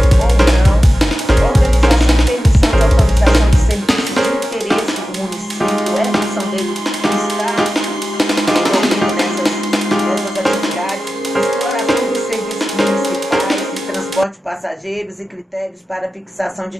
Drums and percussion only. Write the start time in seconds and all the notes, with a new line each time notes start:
0.03 ride
0.11 kick, ride
0.21 ride
0.30 ride
0.39 snare
0.47 snare, ride
0.65 kick, ride
0.83 kick, ride
1.01 snare, ride
1.11 snare
1.19 ride
1.29 snare
1.37 ride
1.55 kick, ride
1.65 ride
1.73 ride
1.83 snare
1.91 snare, ride
2.01 snare
2.09 snare, ride
2.19 snare
2.27 ride
2.45 kick, ride
2.55 kick
2.63 snare, ride
2.81 ride
2.91 ride
2.99 kick, ride
3.09 ride
3.17 ride
3.26 snare
3.35 snare, ride
3.53 kick, ride
3.71 ride
3.89 snare, ride
3.98 snare
4.07 ride
4.16 snare
4.25 ride
4.42 ride
4.52 ride
4.61 ride
4.70 snare
4.78 ride
4.88 snare
4.96 ride
5.14 ride
5.32 ride
5.50 ride
5.68 ride
5.78 ride
5.86 ride
5.96 ride
6.04 ride
6.14 snare
6.22 ride
6.40 ride
6.58 ride
6.76 ride
6.86 snare
6.94 ride
7.04 snare
7.12 ride
7.30 ride
7.40 ride
7.48 ride
7.58 snare
7.66 ride
7.76 snare
7.84 ride
8.02 ride
8.20 snare, ride
8.29 snare, ride
8.37 snare, ride
8.47 snare, ride
8.56 snare, ride
8.65 snare, ride
8.73 snare, ride
8.83 snare, ride
8.91 snare, ride
9.09 ride
9.19 snare, ride
9.37 ride
9.46 snare, ride
9.63 ride
9.73 snare, ride
9.81 ride
9.91 snare
9.99 ride
10.17 ride
10.27 ride
10.35 ride
10.45 snare
10.53 ride
10.63 snare
10.71 ride
10.89 ride
11.07 ride
11.25 ride
11.43 ride
11.53 ride
11.61 ride
11.71 ride
11.79 ride
11.89 snare
11.97 ride
12.15 ride
12.33 ride
12.51 ride
12.61 snare
12.69 ride
12.79 snare
12.87 ride
13.05 ride
13.15 ride
13.22 ride
13.32 snare
13.40 ride
13.50 snare
13.58 ride
13.76 ride
13.94 ride
14.12 ride